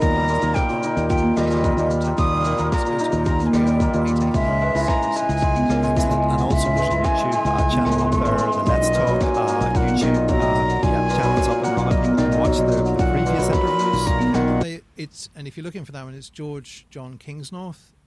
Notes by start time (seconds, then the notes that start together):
0.00 D#2 A#2 A#5, kick, closed hi-hat, shaker
0.15 G3
0.28 A#2 A#4, shaker
0.41 D#2 A#3 A#5, closed hi-hat, shaker
0.54 G5, kick, cross-stick, closed hi-hat, shaker
0.69 A#2, closed hi-hat, shaker
0.83 D#4, shaker
0.97 D#2, closed hi-hat, shaker
1.09 A#2 G5, kick, closed hi-hat, shaker
1.17 shaker
1.23 A#3
1.37 D#2 G3 A#4 D#5, cross-stick, shaker
1.42 cross-stick
1.46 cross-stick
1.50 A#2, cross-stick, closed hi-hat, shaker
1.55 cross-stick
1.59 cross-stick
1.64 A#3, kick, closed hi-hat, shaker
1.77 D#2 A#2 D#5, shaker
1.91 shaker
2.04 G5, closed hi-hat, shaker
2.18 D#2 A#2 D#6, kick, closed hi-hat, shaker
2.32 G3
2.45 A#2 A#4, shaker
2.57 D#2 A#3 A#5, closed hi-hat, shaker
2.72 A#5, kick, cross-stick, closed hi-hat, shaker
2.85 A#2, closed hi-hat, shaker
2.99 D#4, shaker
3.12 D#2, closed hi-hat, shaker
3.25 A#2 A#5, kick, closed hi-hat, shaker
3.40 A#3, closed hi-hat, shaker
3.47 G#5
3.53 D#2 G3 A#4 G5, cross-stick, shaker
3.67 A#2, closed hi-hat, shaker
3.80 A#3, kick, closed hi-hat, shaker
3.94 D#2 A#2 D#5, shaker
4.07 shaker
4.20 G5, closed hi-hat, shaker
4.27 closed hi-hat
4.31 C#2, kick, closed hi-hat
4.34 G#3 E5, closed hi-hat, shaker
4.40 closed hi-hat
4.45 C#3, closed hi-hat
4.61 G#3 B4
4.74 C#2 E3 B5, closed hi-hat, shaker
4.88 A#5, kick, cross-stick, closed hi-hat, shaker
5.02 G#3, closed hi-hat, shaker
5.16 G#3 G#5, shaker
5.29 C#2, closed hi-hat, shaker
5.42 G#3, kick, closed hi-hat, shaker
5.56 B3, closed hi-hat, shaker
5.69 C#2 C#3 A#4, cross-stick, shaker
5.83 G#3, closed hi-hat, shaker
5.96 E3, kick, closed hi-hat, shaker
6.10 C#2 G#3 D#5, shaker
6.37 F#5, closed hi-hat, shaker
6.50 C#2 G#3 E5, kick, closed hi-hat, shaker
6.64 C#3, closed hi-hat, shaker
6.77 G#3 B4, shaker
6.90 C#2 E3 B5, closed hi-hat, shaker
7.04 G#5, kick, cross-stick, closed hi-hat, shaker
7.18 G#3, closed hi-hat, shaker
7.31 G#3 G#5, shaker
7.45 C#2, closed hi-hat, shaker
7.58 G#3, kick, closed hi-hat, shaker
7.72 B3, closed hi-hat, shaker
7.81 A#4, closed hi-hat
7.85 C#2 G#3, cross-stick
7.90 closed hi-hat, shaker
7.98 G#3 B5, closed hi-hat, shaker
8.12 G#3, kick, closed hi-hat, shaker
8.25 G#1 E3 B4, closed hi-hat, shaker
8.38 G#3, shaker
8.52 D#5, closed hi-hat, shaker
8.65 B1 A#2 D#5, kick, closed hi-hat, shaker
8.81 D#3
8.93 A#2 B4, shaker
9.06 B1 F#3 B5, closed hi-hat, shaker
9.21 G#5, kick, cross-stick, closed hi-hat, shaker
9.34 A#2, closed hi-hat, shaker
9.48 A#3, shaker
9.60 B1, closed hi-hat, shaker
9.75 A#2 F#5, kick, closed hi-hat, shaker
9.88 B3, shaker
10.01 B1 D#3 A#4 D#5, cross-stick, shaker
10.14 A#2, closed hi-hat, shaker
10.28 F#3 A#5, kick, closed hi-hat, shaker
10.41 B1 A#2 D#5, shaker
10.55 shaker
10.69 F#5, closed hi-hat, shaker
10.82 B1 A#2 G#5, kick, closed hi-hat, shaker
10.97 D#3
11.10 A#2 B4, shaker
11.23 B1 F#3 B5, closed hi-hat, shaker
11.25 closed hi-hat
11.27 closed hi-hat
11.30 closed hi-hat
11.32 closed hi-hat
11.34 kick, cross-stick, closed hi-hat, shaker
11.38 closed hi-hat
11.50 A#2, closed hi-hat, shaker
11.63 A#3 F#5, shaker
11.77 B1, closed hi-hat, shaker
11.90 A#2 D#5, kick, closed hi-hat, shaker
12.04 B3, shaker
12.17 B1 D#3 A#4 D#5, cross-stick, closed hi-hat, shaker
12.31 A#2, closed hi-hat, shaker
12.44 F#3, kick, closed hi-hat, shaker
12.58 B1 A#2 D#5, shaker
12.68 shaker
12.72 shaker
12.77 shaker
12.85 F#5, closed hi-hat, shaker
12.98 B1 A#2 F#5, kick, closed hi-hat, shaker
13.13 D#3
13.26 A#2 B4, shaker
13.38 B1 F#3 B5, closed hi-hat, shaker
13.52 B5, kick, cross-stick, closed hi-hat, shaker
13.67 A#2, closed hi-hat, shaker
13.79 A#3, shaker
13.93 B1, closed hi-hat, shaker
14.06 A#2 A#5, kick, closed hi-hat, shaker
14.19 B3, closed hi-hat, shaker
14.33 B1 D#3 A#4 F#5, cross-stick, shaker
14.48 A#2, closed hi-hat
14.61 closed hi-hat